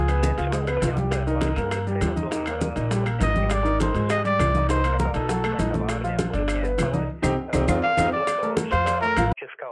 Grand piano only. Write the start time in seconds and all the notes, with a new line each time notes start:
0.09 B3 B4
0.38 F4 F5
0.52 G#3 G#4
0.68 B3 B4
0.82 F4 F5
0.97 G3 G4
1.27 D#3 D#4
1.56 A#3 A#4
1.87 G3 G4
2.16 D#4 D#5
2.31 D#3 D#4
2.46 A#3 A#4
2.76 D#4 D#5
2.91 G3 G4
3.05 A#3 A#4
3.20 D#4 D#5
3.35 G3 G4
3.65 D#3 D#4
3.94 G#3 G#4
4.24 G3 G4
4.54 D#4 D#5
4.69 D#3 D#4
4.85 A#3 A#4
5.15 D#4 D#5
5.29 F#3 F#4
5.44 A3 A4
5.59 D#4 D#5
5.73 A3 A4
6.04 F3 F4
6.33 D4 D5
6.63 B3 B4
6.93 D#4 D#5
7.22 C4 D#4 G4
7.53 C4 D#4 G4
7.68 C4 D#4 F4
7.98 C4 D#4 F4
8.42 A3 A4 A#4
8.71 F3 F4 F5
9.02 A3 A4 A#4
9.17 F3 F4 F5